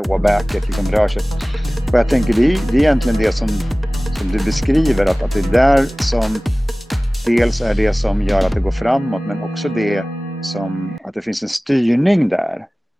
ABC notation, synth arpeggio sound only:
X:1
M:4/4
L:1/16
Q:1/4=131
K:C
V:1 name="Synth arpeggio sound" clef=bass
z E, E, z D, z E, E, z D, z E, E, z D, z | E, E, z D, z E, E, z D, z E, E, z D, z E, | E, z D, z E, E, z D, z E, E, z D, z E, E, | z16 |
E,2 z12 z2 | z16 |]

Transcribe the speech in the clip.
åbäket liksom rör sig. Och jag tänker det är, det är egentligen det som, som du beskriver, att, att det är där som dels är det som gör att det går framåt, men också det som att det finns en styrning där.